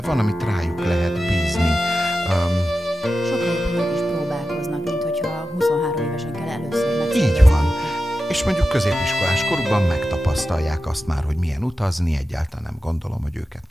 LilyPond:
<<
  \new Staff \with { instrumentName = "Violin" } { \time 4/4 \key f \major \tempo 4 = 81 r4 c''8 e''8 f''4 d''4 | c''4 d''4 r2 | r4 d''8 c''8 bes'4 d''4 | e''4 c''4 r2 | }
  \new Staff \with { instrumentName = "Nylon-string guitar" } { \time 4/4 \key f \major << { r1 | r2 r8 d''8 c''8 bes'8 | r1 | r1 | } \\ { f,8 c8 f4 a2 | bes,8 f8 d'4 f'2 | bes,8 g8 bes4 d'2 | c8 g8 e'4 g'2 | } >> }
>>